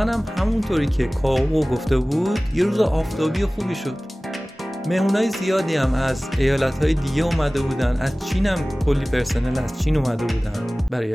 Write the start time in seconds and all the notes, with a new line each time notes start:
Already playing: F3 G#3 C4 D#4 G4
0.02 closed hi-hat
0.13 F1, open hi-hat
0.27 F3 G#3 C4 D#4 G4, closed hi-hat
0.38 F2, kick, clap, closed hi-hat
0.52 closed hi-hat
0.62 F1 F3 G#3 C4 D#4 G4, open hi-hat
0.77 closed hi-hat
0.87 F2, kick, closed hi-hat
1.01 F3 G#3 C4 D#4 G4, closed hi-hat
1.12 F1, kick, open hi-hat
1.27 closed hi-hat
1.37 F2 F3 G#3 C4 D#4 G4, kick, clap, closed hi-hat
1.61 F1 F3 A#3 C4 C#4 G#4, open hi-hat
1.76 closed hi-hat
1.87 A#1, kick, closed hi-hat
2.01 closed hi-hat
2.12 A#2, open hi-hat
2.25 F3 A#3 C4 C#4 G#4, muted fingered electric bass stroke, closed hi-hat
2.36 A#1, kick, clap, closed hi-hat
2.51 closed hi-hat
2.61 A#2 F3 A#3 C4 C#4 G#4, open hi-hat
2.75 closed hi-hat
2.86 A#1, kick, closed hi-hat
2.99 F3 A#3 C4 C#4 G#4, closed hi-hat
3.11 A#2, open hi-hat
3.25 closed hi-hat
3.35 A#1 F3 A#3 C4 C#4 G#4, kick, clap, closed hi-hat
3.59 A#2 G3 A#3 C4 E4 G4, open hi-hat
3.75 closed hi-hat
3.85 closed hi-hat
3.99 closed hi-hat
4.10 open hi-hat
4.24 G3 A#3 C4 E4 G4, closed hi-hat
4.34 clap, closed hi-hat
4.49 closed hi-hat
4.59 G3 A#3 C4 E4 G4, open hi-hat
4.73 closed hi-hat
4.84 closed hi-hat
4.98 G3 A#3 C4 E4 G4, closed hi-hat
5.09 open hi-hat
5.23 closed hi-hat
5.33 G3 A#3 C4 E4 G4, clap, closed hi-hat
5.48 closed hi-hat
5.58 F3 G#3 C4 D#4 G4, open hi-hat
5.73 closed hi-hat
5.83 F2 F3 G#3 C4 D#4 G4, kick, closed hi-hat, crash, cabasa
5.98 closed hi-hat, cabasa
6.08 F1, open hi-hat, cabasa
6.22 F3 G#3 C4 D#4 G4, muted fingered electric bass stroke, closed hi-hat, cabasa
6.33 F2, kick, clap, closed hi-hat, cabasa
6.47 closed hi-hat, cabasa
6.58 F1 F3 G#3 C4 D#4 G4, open hi-hat, cabasa
6.72 closed hi-hat, cabasa
6.82 F2, kick, closed hi-hat, cabasa
6.97 F3 G#3 C4 D#4 G4, closed hi-hat, cabasa
7.07 F1, open hi-hat, cabasa
7.21 closed hi-hat, cabasa
7.32 F2, kick, clap, closed hi-hat, cabasa
7.46 F3 G#3 C4 D#4 F4, closed hi-hat, cabasa
7.56 F1 F3 G#3 C4 D#4 G4, open hi-hat, cabasa
7.71 closed hi-hat, cabasa
7.82 F2, kick, closed hi-hat, cabasa
7.96 closed hi-hat, cabasa
8.07 F1, open hi-hat, cabasa
8.20 F3 G#3 C4 D#4 G4, closed hi-hat, cabasa
8.31 F2, kick, clap, closed hi-hat, cabasa
8.46 closed hi-hat, cabasa
8.56 F1 F3 G#3 C4 D#4 G4, open hi-hat, cabasa
8.70 closed hi-hat, cabasa
8.81 F2, kick, closed hi-hat, cabasa
8.95 F3 G#3 C4 D#4 G4, closed hi-hat, cabasa
9.06 F1, kick, open hi-hat, cabasa
9.20 closed hi-hat, cabasa
9.30 F2, kick, clap, closed hi-hat, cabasa
9.44 F3 G#3 C4 D#4 F4, closed hi-hat, cabasa
9.55 F1 F3 A#3 C4 C#4 G#4, open hi-hat, cabasa
9.70 closed hi-hat, cabasa
9.80 A#1, kick, closed hi-hat, cabasa
9.94 closed hi-hat, cabasa
10.05 A#2, open hi-hat, cabasa
10.19 F3 A#3 C4 C#4 G#4, muted fingered electric bass stroke, closed hi-hat, cabasa
10.30 A#1, kick, clap, closed hi-hat, cabasa
10.44 closed hi-hat, cabasa
10.54 A#2 F3 A#3 C4 C#4 G#4, open hi-hat, cabasa
10.69 closed hi-hat, cabasa
10.79 A#1, kick, closed hi-hat, cabasa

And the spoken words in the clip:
هم همونطوری که کاو گفته بود یه روز آفتابی خوبی شد. مهمونای زیادی هم از ایالت دیگه اومده بودن از چین هم کلی پرسنل از چین اومده بودن برای